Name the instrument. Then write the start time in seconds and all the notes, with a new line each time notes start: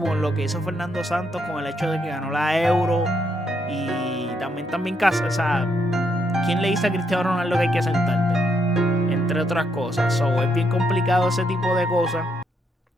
harp
Already playing: C4
0.05 G#2 D#4 G#4 C5
0.49 G#3
0.94 A#3 D#5
1.37 G#3 F5
1.80 D#3 G5
2.22 G#3
2.64 G#2 C#5 D#5 F#5
3.05 F#3 F5
3.47 B3 D#5
3.87 D#4 F#4 C#5
4.28 B3
4.68 D#4
5.11 A#2 F4 A#4 D5
5.51 F3
5.92 C4 F5
6.34 D4 G5
6.76 C4 G#5
7.15 D4
7.53 A#2 G5
7.94 F3 F5
8.34 C#4 D#5
8.76 D#4 F4 G#4 C#5
9.16 C#4
9.55 D#4
9.97 A#2 A#4 C#5 F5
10.37 G#3 G#5
10.79 A#3 A#5
11.21 C#4 C6
11.62 G#4 A#5
12.06 C#4 G#5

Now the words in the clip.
con lo que hizo Fernando Santos, con el hecho de que ganó la Euro. Y también, también, o sea, ¿quién le dice a Cristiano Ronaldo que hay que sentarte? Entre otras cosas. So, es bien complicado ese tipo de cosas.